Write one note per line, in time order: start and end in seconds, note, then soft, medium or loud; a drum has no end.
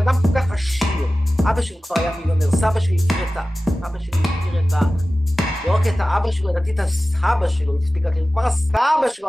0.00 0.49 F2 medium
0.13 shaker medium
0.24 kick medium
0.24 shaker medium
0.41 shaker soft
0.53 0.76 C2 loud
0.70 shaker medium
0.81 1.34 D2 loud
0.81 finger snap medium
0.81 kick loud
0.81 shaker soft
0.98 shaker soft
1.27 shaker medium
1.38 1.62 D2 medium
1.38 kick loud
1.38 shaker medium
1.56 shaker soft
1.84 shaker medium
1.96 finger snap loud
1.96 kick medium
1.96 shaker medium
2.13 shaker soft
2.24 3.12 F2 medium
2.41 shaker medium
2.53 kick loud
2.53 shaker soft
2.70 shaker soft
2.98 shaker medium
3.10 4.07 A1 medium
3.10 finger snap medium
3.10 kick loud
3.10 shaker medium
3.27 shaker soft
3.56 shaker medium
3.67 kick loud
3.67 shaker medium
3.84 shaker soft
4.12 4.49 F2 medium
4.12 finger snap soft
4.12 shaker medium
4.24 finger snap medium
4.24 kick loud
4.24 shaker soft
4.41 shaker soft
4.52 5.05 F2 medium
4.70 shaker medium
4.81 kick medium
4.81 shaker medium
4.99 shaker soft
5.09 5.33 D2 medium
5.27 shaker medium
5.39 finger snap medium
5.39 kick loud
5.39 shaker soft
5.55 shaker soft
5.67 5.90 F2 loud
5.84 shaker medium
5.95 8.77 D2 medium
5.95 shaker soft
6.13 shaker soft
6.41 shaker medium
6.53 shaker soft
6.70 shaker soft
6.98 shaker medium
7.10 shaker soft
7.27 shaker soft
7.56 shaker medium
7.67 shaker soft
7.84 shaker soft
8.12 shaker medium
8.24 shaker soft
8.40 shaker soft
8.69 shaker medium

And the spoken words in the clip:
אדם כל כך עשיר, אבא שלי כבר היה מיליונר, סבא שלי הכיר את ה... סבא שלי הכיר את ה... לא רק את האבא שלו, לדעתי את הסבא שלו, היא הספיקה להכיר, כבר הסבא שלו